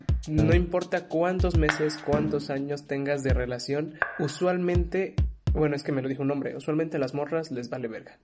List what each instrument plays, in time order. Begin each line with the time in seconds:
0.09 kick
0.23 cabasa
0.38 fretless electric bass A2, high conga, cabasa
0.52 kick, cabasa
0.81 cabasa
0.97 cabasa
1.11 cabasa
1.40 kick, cabasa
1.55 kick, cabasa
1.69 finger snap, cabasa
1.98 cabasa
2.13 high conga, cabasa
2.27 cabasa
2.56 cabasa
2.72 cabasa
2.86 cabasa
3.15 cabasa
3.30 kick, cabasa
3.44 cabasa
3.73 cabasa
3.88 cabasa
4.02 finger snap, cabasa
4.31 cabasa
4.46 cabasa
4.60 cabasa
4.75 kick
4.89 cabasa
5.04 cabasa
5.18 kick
5.47 kick